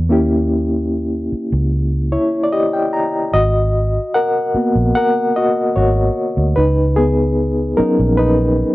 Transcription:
0.00 0.11 E2 loud
0.09 1.28 D#2 medium
0.09 3.29 A#3 medium
0.09 3.29 C#4 medium
0.09 2.11 E4 medium
0.09 2.52 G4 medium
1.32 muted fingered electric bass stroke soft
1.52 2.15 C#2 medium
2.12 2.43 E4 medium
2.12 2.43 C#5 medium
2.44 2.52 D5 medium
2.52 3.30 G4 medium
2.52 3.32 D#5 loud
2.73 2.92 G5 medium
2.93 3.31 A#5 medium
3.34 3.97 G#1 medium
3.34 4.11 F#4 medium
3.34 4.17 D#5 loud
4.14 4.92 A#4 medium
4.14 4.94 F#5 loud
4.54 5.08 A#3 soft
4.54 5.09 B3 soft
4.54 5.09 F#4 medium
4.54 muted fingered electric bass stroke soft
4.75 4.91 A#1 medium
4.95 5.34 A#4 medium
4.95 5.37 F#5 loud
5.36 5.74 F#4 medium
5.36 5.73 D#5 medium
5.76 6.08 G#1 medium
5.76 6.53 F#4 medium
5.76 6.59 C#5 medium
6.37 6.53 D2 medium
6.56 7.74 C#2 loud
6.56 6.95 D#4 medium
6.56 6.98 B4 medium
6.96 7.74 B3 medium
6.96 7.73 G#4 medium
7.77 8.75 F#3 medium
7.77 8.75 B3 soft
7.77 8.16 C#4 medium
7.77 8.18 D#4 medium
7.77 8.15 A#4 medium
7.77 muted fingered electric bass stroke soft
7.99 8.62 A#1 loud
8.17 8.75 D#4 medium
8.17 8.75 B4 medium

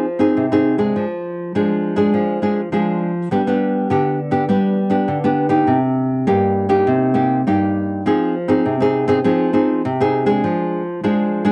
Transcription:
0.00 0.33 F3 medium
0.19 0.45 C4 medium
0.19 0.45 D#4 soft
0.19 0.46 G#4 medium
0.37 0.93 C3 medium
0.52 0.76 C4 medium
0.52 0.76 D#4 medium
0.52 0.77 G#4 medium
0.78 1.04 G#3 medium
0.78 1.04 D4 medium
0.78 1.05 G#4 medium
0.96 1.52 F3 medium
1.55 2.11 F3 medium
1.55 1.95 G#3 medium
1.55 1.94 D4 soft
1.55 1.95 G#4 soft
1.96 2.37 G#3 medium
1.96 2.37 D4 medium
1.96 2.38 G#4 medium
2.14 2.70 F3 medium
2.42 2.60 G#3 soft
2.42 2.60 D4 soft
2.42 2.60 G#4 medium
2.72 3.29 F3 medium
2.72 3.11 G#3 soft
2.72 3.11 D4 soft
2.72 3.11 G#4 soft
3.31 3.88 G3 medium
3.31 3.41 B3 medium
3.31 3.41 D4 soft
3.31 3.41 G4 soft
3.47 3.87 B3 soft
3.47 3.87 D4 medium
3.47 3.87 G4 medium
3.90 4.47 D3 medium
3.90 4.18 B3 soft
3.90 4.19 D4 soft
3.90 4.19 G4 soft
4.31 4.44 B3 soft
4.31 4.44 D4 medium
4.31 4.44 G4 medium
4.49 5.06 G3 medium
4.49 4.78 B3 soft
4.49 4.78 D4 soft
4.49 4.78 G4 medium
4.90 5.17 B3 medium
4.90 5.18 D4 medium
4.90 5.18 G4 medium
5.08 5.65 D3 medium
5.24 5.49 B3 medium
5.24 5.49 D4 medium
5.24 5.49 G4 medium
5.49 5.77 A#3 medium
5.49 5.77 D#4 medium
5.49 5.77 G4 medium
5.67 6.25 C3 medium
6.27 6.84 G2 medium
6.27 6.67 A#3 medium
6.27 6.68 D#4 soft
6.27 6.68 G4 medium
6.69 7.11 A#3 medium
6.69 7.11 D#4 medium
6.69 7.11 G4 medium
6.87 7.44 C3 medium
7.14 7.41 A#3 medium
7.14 7.41 D#4 soft
7.14 7.41 G4 medium
7.47 8.03 G2 medium
7.47 8.01 A#3 medium
7.47 8.02 D#4 medium
7.47 8.02 G4 medium
8.06 8.62 F3 medium
8.06 8.34 C4 medium
8.06 8.34 D#4 soft
8.06 8.34 G#4 medium
8.48 8.74 C4 medium
8.48 8.74 D#4 medium
8.48 8.75 G#4 medium
8.66 9.22 C3 medium
8.81 9.05 C4 medium
8.81 9.06 D#4 medium
8.81 9.06 G#4 medium
9.08 9.19 C4 medium
9.08 9.19 D#4 medium
9.08 9.19 G#4 medium
9.24 9.81 F3 medium
9.24 9.49 C4 medium
9.24 9.50 D#4 soft
9.24 9.50 G#4 medium
9.53 9.81 C4 medium
9.53 9.82 D#4 soft
9.53 9.82 G#4 medium
9.85 10.41 C3 medium
10.00 10.24 C4 medium
10.00 10.25 D#4 medium
10.00 10.25 G#4 medium
10.26 10.81 G#3 medium
10.26 10.81 D4 medium
10.26 10.82 G#4 medium
10.44 11.00 F3 medium
11.04 11.51 F3 medium
11.04 11.43 G#3 medium
11.04 11.43 D4 medium
11.04 11.43 G#4 medium
11.45 11.51 G#3 medium
11.45 11.51 D4 medium
11.45 11.51 G#4 medium

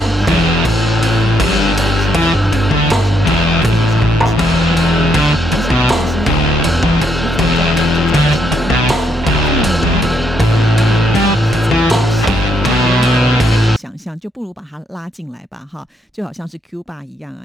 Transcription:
0.00 0.24 G1 medium
0.00 0.20 G2 medium
0.27 0.62 E1 loud
0.27 0.64 E2 loud
0.27 kick loud
0.27 crash medium
0.65 1.36 A1 loud
0.65 1.39 A2 loud
0.65 kick loud
0.65 crash medium
1.03 crash medium
1.40 2.11 G1 medium
1.40 2.13 G2 loud
1.40 kick loud
1.40 crash medium
1.77 crash medium
2.14 2.32 E2 loud
2.14 2.32 E3 loud
2.14 kick loud
2.14 crash medium
2.32 2.50 G1 medium
2.32 2.51 G2 medium
2.52 2.69 G1 medium
2.52 2.71 G2 medium
2.52 crash medium
2.70 2.88 D2 medium
2.70 2.88 D3 medium
2.70 kick loud
2.88 3.24 G1 medium
2.88 3.19 G2 medium
2.88 snare loud
2.88 crash medium
3.25 3.62 E1 medium
3.25 3.62 E2 loud
3.25 kick loud
3.25 crash medium
3.63 4.35 A1 loud
3.63 4.38 A2 loud
3.63 kick loud
3.63 crash medium
4.02 kick medium
4.21 floor tom medium
4.38 5.10 E1 medium
4.38 5.13 E2 loud
4.38 kick loud
4.38 crash loud
4.77 crash medium
5.14 5.32 D2 loud
5.14 5.32 D3 loud
5.14 kick loud
5.14 crash medium
5.33 5.51 E1 medium
5.33 5.51 E2 medium
5.52 5.70 E1 medium
5.52 5.71 E2 medium
5.52 crash medium
5.70 5.88 B1 loud
5.70 5.88 B2 medium
5.70 kick loud
5.89 6.24 E1 medium
5.89 6.20 E2 medium
5.89 snare loud
5.89 crash medium
6.26 6.62 D1 medium
6.26 6.63 D2 medium
6.26 kick loud
6.26 crash medium
6.64 6.82 E1 medium
6.64 6.82 E2 medium
6.64 crash medium
6.83 7.00 E1 medium
6.83 7.01 E2 loud
6.83 kick loud
7.01 7.36 E1 medium
7.01 7.32 E2 medium
7.01 crash medium
7.39 8.10 E1 medium
7.39 8.13 E2 loud
7.39 kick loud
7.39 crash medium
7.77 crash medium
8.14 8.31 D2 medium
8.14 8.32 D3 loud
8.14 kick loud
8.14 crash medium
8.32 8.50 E1 medium
8.32 8.50 E2 medium
8.51 8.69 E1 medium
8.51 8.71 E2 medium
8.51 crash medium
8.70 8.88 B1 medium
8.70 8.88 B2 medium
8.70 kick loud
8.88 9.24 E1 medium
8.88 9.19 E2 medium
8.88 snare loud
8.88 crash medium
9.26 9.62 D1 loud
9.26 9.63 D2 medium
9.26 kick loud
9.26 crash medium
9.63 9.82 E1 medium
9.63 9.82 E2 medium
9.63 crash medium
9.83 10.01 E1 medium
9.83 10.01 E2 loud
9.83 kick loud
10.02 10.37 E1 medium
10.02 10.32 E2 medium
10.02 crash medium
10.39 11.11 A1 medium
10.39 11.13 A2 loud
10.39 kick loud
10.39 crash medium
10.78 crash medium
11.14 11.32 G2 loud
11.14 11.32 G3 loud
11.14 kick loud
11.14 crash medium
11.33 11.51 A1 medium
11.33 11.51 A2 medium
11.52 11.70 A1 medium
11.52 11.71 A2 medium
11.52 crash medium
11.71 11.88 E2 loud
11.71 11.89 E3 medium
11.71 kick loud
11.89 12.25 A1 medium
11.89 12.20 A2 medium
11.89 snare loud
11.89 crash medium
12.27 12.62 G1 medium
12.27 12.63 G2 loud
12.27 kick loud
12.27 crash medium
12.64 13.36 B1 loud
12.64 13.38 B2 loud
12.64 kick loud
12.64 crash medium
13.03 crash medium
13.40 13.76 A1 medium
13.40 13.76 A2 loud
13.40 kick loud
13.40 crash medium

